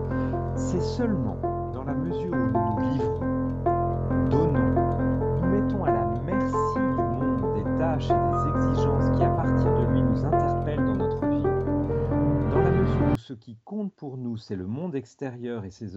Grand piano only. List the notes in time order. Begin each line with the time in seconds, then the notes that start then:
0.11 C4
0.33 F4
0.56 C4
0.77 A4
1.00 C4
1.43 F4
1.88 C4
2.10 A4
2.32 C4
2.55 F4
2.77 C4
2.99 A4
3.21 C4
3.66 F4
4.10 C4
4.32 A4
4.55 C4
4.76 F4
4.99 C4
5.21 A4
5.43 C4
5.87 F4
6.32 C4
6.54 A4
6.76 C4
6.98 F4
7.21 C4
7.43 A4
7.65 C4
8.10 F4
8.54 C4
8.77 A4
8.99 C4
9.21 F4
9.44 C4
9.66 A4
9.88 C4
10.32 F4
10.77 C4
11.00 A4
11.22 D4
11.44 G4
11.67 D4
11.89 A#4
12.11 D4
12.56 G4
13.00 D4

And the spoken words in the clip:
C'est seulement dans la mesure où nous nous livrons, nous donnons, nous mettons à la merci du monde des tâches et des exigences qui à partir de lui nous interpellent dans notre vie, dans la mesure où ce qui compte pour nous, c'est le monde extérieur et ses